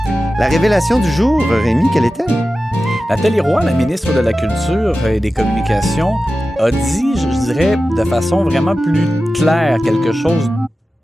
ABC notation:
X:1
M:4/4
L:1/8
Q:"Swing" 1/4=135
K:Dm
V:1 name="Clarinet"
g ^g a b a b ^b a | b d f a (3b c' b a f | e A c e f2 z2 | g ^g a b a ^c ^C B, |
C D C E F E2 D- | D F2 E E D B, C |]
V:2 name="Steel-string acoustic guitar"
[E,G,^CEA] z [E,G,CEA] z [E,G,CEA] z [E,G,CEA] z | [D,F,B,DG] z [D,F,B,DG] z [D,F,B,DG] z [D,F,B,DG] z | [D,F,CDA] z [D,F,CDA] z [D,F,CDA] z [D,F,CDA] z | [E,G,^CEA] z [E,G,CEA] z [E,G,CEA] z [E,G,CEA] z |
[D,F,CDA] z [D,F,CDA] z [D,F,CDA] z [D,F,CDA] z | [D,F,CDA] z [D,F,CDA] z [D,F,CDA] z [D,F,CDA] z |]
V:3 name="Steel-string acoustic guitar"
[E,G,^CEA] z [E,G,CEA] z [E,G,CEA] z [E,G,CEA] z | [D,F,B,DG] z [D,F,B,DG] z [D,F,B,DG] z [D,F,B,DG] z | [D,F,CDA] z [D,F,CDA] z [D,F,CDA] z [D,F,CDA] z | [E,G,^CEA] z [E,G,CEA] z [E,G,CEA] z [E,G,CEA] z |
[D,F,CDA] z [D,F,CDA] z [D,F,CDA] z [D,F,CDA] z | [D,F,CDA] z [D,F,CDA] z [D,F,CDA] z [D,F,CDA] z |]
V:4 name="Fingered electric bass" clef=bass
A,,,2 B,,,2 ^B,,,2 E,,2 | G,, z B,,2 A,, z G,,2 | F,, z E,,2 D,,2 C,,2 | A,,,2 B,,,2 ^B,,, z ^C,, z |
D,, z E,,2 F,,2 G,, z | A,,2 B,,2 C,2 A,,2 |]